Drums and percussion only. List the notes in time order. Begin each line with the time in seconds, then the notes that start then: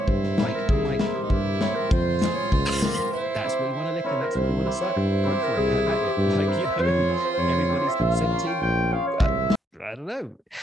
0.08 kick
0.23 snare
0.38 snare
0.69 kick
0.84 snare
0.99 snare
1.30 kick
1.61 snare
1.91 kick
2.22 snare
2.52 kick
2.82 snare
2.98 snare
9.20 kick
9.50 snare